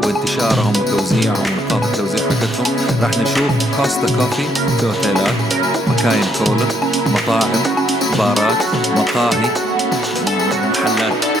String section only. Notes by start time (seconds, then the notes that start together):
0.03 C#3 G#3 B3 E4
3.84 F#3 A#3
7.65 A3
9.55 B3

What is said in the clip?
وانتشارهم وتوزيعهم ونقاط التوزيع حقتهم راح نشوف كوستا كوفي في أوتيلات مكاين كولا مطاعم بارات مقاهي محلات